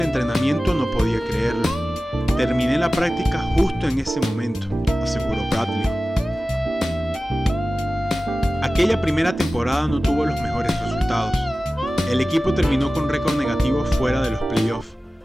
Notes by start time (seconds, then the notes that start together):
Already playing: C2 A#3 D4 E4 G4 E5
0.03 closed hi-hat
0.16 D5
0.34 G2, snare, closed hi-hat, tambourine
0.51 A#3 D4 E4 G4
0.59 C5
0.67 kick, closed hi-hat
0.99 A#1 A#4, kick, closed hi-hat
1.32 C2, closed hi-hat
1.48 A#3 D4 E4 A4
1.64 E2 D5, snare, closed hi-hat, tambourine
1.96 closed hi-hat
2.13 C2 A#3 D4 E4 A4
2.28 A#3 D4 E4 G4 E5, kick, closed hi-hat
2.61 closed hi-hat
2.93 G5, snare, closed hi-hat, tambourine
3.09 A#3 D4 E4 A4
3.25 A#1, kick, closed hi-hat
3.58 kick, closed hi-hat
3.75 A#1
3.90 closed hi-hat
4.06 D4 E4 A4 A#4, muted fingered electric bass stroke
4.22 A2, snare, closed hi-hat, tambourine
4.55 G2, closed hi-hat
4.71 A#1 A#3 D4 E4 G4
4.87 C2 A#3 D4 E4 A#4 E5, kick, closed hi-hat
5.04 snare
5.20 closed hi-hat
5.33 G5
5.52 G2, snare, closed hi-hat, tambourine
5.68 A#3 D4 E4 A4
5.84 E5, kick, closed hi-hat
6.17 A#1 E5, kick, closed hi-hat
6.49 C2, closed hi-hat
6.65 A#3 D4 E4 G4
6.81 E2, snare, closed hi-hat, tambourine
7.14 G5, closed hi-hat
7.30 C2 A#3 D4 E4 G4
7.45 G1 A3 B3 D4 F4, kick, closed hi-hat
7.50 F5
7.79 closed hi-hat
8.11 snare, closed hi-hat, tambourine
8.27 A3 B3 D4 G4
8.43 F1, kick, closed hi-hat
8.70 E5
8.75 kick, closed hi-hat
8.91 F1
9.08 closed hi-hat
9.22 A3 B3 D4 E4
9.40 E2, snare, closed hi-hat, tambourine
9.72 D2, snare, closed hi-hat
9.87 F1 A3 B3 D4 E4
10.03 D2 E3 A3 C4 F#4 F5, kick, closed hi-hat
10.37 closed hi-hat
10.69 A1, snare, closed hi-hat, tambourine
10.84 A3 C4 E4 F#4
10.92 F#5
11.01 kick, closed hi-hat
11.34 C2, kick, closed hi-hat
11.51 E5
11.66 D2, closed hi-hat
11.78 A3 C4 E4 D5
11.83 F#4
11.98 F#2, snare, closed hi-hat, tambourine
12.30 closed hi-hat
12.46 D2 A3 C4 E4 F#4
12.62 C2 A#3 D4 E4 G4 A4 B4 D5, kick, closed hi-hat
12.80 snare
12.95 closed hi-hat
13.28 snare, closed hi-hat, tambourine
13.44 A#3 D4 E4 A#4
13.60 A#1 C5, kick, closed hi-hat
13.77 D5
13.92 E5, kick, closed hi-hat
14.08 A#1 G5
14.24 closed hi-hat
14.41 D4 E4 G4 A#4 F5, muted fingered electric bass stroke
14.56 A2 G5, snare, closed hi-hat, tambourine
14.72 A5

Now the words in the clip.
entrenamiento no podía creerlo. Terminé la práctica justo en ese momento, aseguró Bradley. Aquella primera temporada no tuvo los mejores resultados. El equipo terminó con récord negativo fuera de los playoffs,